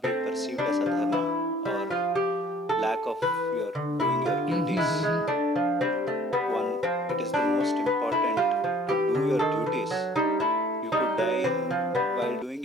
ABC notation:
X:1
M:3/4
L:1/16
Q:1/4=58
K:Am
V:1 name="Lute"
C2 D2 E3 F G2 A2 | B3 E F2 E2 D2 C2 | B,2 C2 D3 E F2 G2 | A3 ^D E2 D2 C2 B,2 |]
V:2 name="Lute" clef=bass
A,2 G, F, E,2 G, F,4- F, | E,2 D, C, D, E, ^G, G, A, F, =G, A, | G,2 F, E, G, A, B, A, G, F, E, D, | ^D, E, ^F, G, A,2 G, F, E, =F, G, A, |]